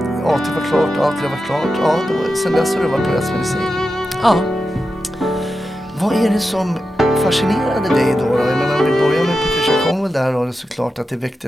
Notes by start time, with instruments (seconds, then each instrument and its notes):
Already playing: grand piano E2 B2 G3 B3 E4 F#4
0.29 viola D4
0.73 grand piano G3 B3 E4 G4
1.18 viola E4
1.63 grand piano G3 B3 E4 A4, viola F#4
2.08 viola G4
2.53 grand piano G3 B3 E4 F#5
2.97 grand piano D2 A2 F#3 A3 D4 F#4, viola F#4
3.21 viola F#4
4.31 grand piano F#3 A3 D4 F#4
5.21 grand piano F#3 A3 D4 A4
6.10 grand piano F#3 A3 D4 F#4
6.99 grand piano D2 A2 A3 C4 D4 G4 A4
7.90 grand piano G3 A3 C4 D4 A4, viola D4
8.34 viola F#4
8.79 grand piano A3 C4 D4 G4 A4, viola G4
9.24 viola A4
9.67 grand piano A3 C4 D4 G4 B4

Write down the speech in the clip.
AT var klart och allt det var klart. Ja, då, sen dess har du varit på rättsmedicin. ja. Vad är det som fascinerade dig då? då? Jag menar, vi börjar med Patricia Conwell där och det är såklart att det väckte